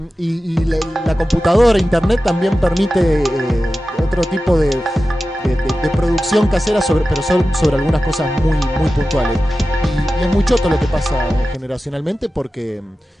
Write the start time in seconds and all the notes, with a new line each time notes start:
0.57 F4, kick
0.71 C5, claves
0.82 closed hi-hat, cowbell
0.96 cowbell, claves
1.06 kick
1.20 claves
1.30 G5, closed hi-hat
1.45 cowbell, claves
1.55 kick
1.69 claves
1.79 kick, closed hi-hat
1.93 claves
2.01 A#5, kick, cowbell
2.18 claves
2.28 closed hi-hat, cowbell
2.42 claves
2.52 kick
2.67 cowbell, claves
2.77 closed hi-hat
2.91 cowbell, claves
3.01 kick
3.15 claves
3.25 closed hi-hat, cowbell
3.40 claves
3.50 kick
3.64 claves
3.74 closed hi-hat
3.88 cowbell, claves
3.99 kick
4.13 claves
4.23 closed hi-hat
4.37 claves
4.47 kick, cowbell
4.62 claves
4.72 closed hi-hat
4.86 cowbell, claves
4.96 kick
5.10 cowbell, claves
5.21 closed hi-hat
5.35 claves
5.45 kick
5.59 claves
5.69 kick, closed hi-hat, cowbell
5.84 claves
5.94 kick
6.08 claves
6.18 closed hi-hat, cowbell
6.33 cowbell, claves
6.43 kick
6.57 claves
6.67 closed hi-hat
6.81 cowbell, claves
6.91 kick, cowbell
7.06 claves
7.16 closed hi-hat
7.30 claves
7.40 kick
7.54 cowbell, claves
7.65 kick, closed hi-hat
7.79 claves
7.89 kick
8.03 claves
8.13 closed hi-hat, cowbell
8.28 claves
8.38 F1, kick, ride
8.52 claves
8.62 closed hi-hat, ride, cowbell
8.76 C2, cowbell, claves
8.86 kick, snare, ride
9.01 F1, claves
9.11 closed hi-hat, ride
9.25 cowbell, claves
9.35 F1, kick, ride
9.49 snare, claves
9.60 F1, kick, closed hi-hat, ride
9.74 claves
9.84 kick, snare, ride, cowbell
9.98 F1, claves
10.08 closed hi-hat, ride, cowbell
10.22 ride, claves
10.32 F1, kick, ride
10.47 cowbell, claves
10.57 closed hi-hat, ride
10.71 C2, snare, cowbell, claves
10.82 kick, snare, ride
10.96 F1, snare, claves
11.06 closed hi-hat, ride, cowbell
11.20 claves
11.30 F1, kick, ride
11.45 claves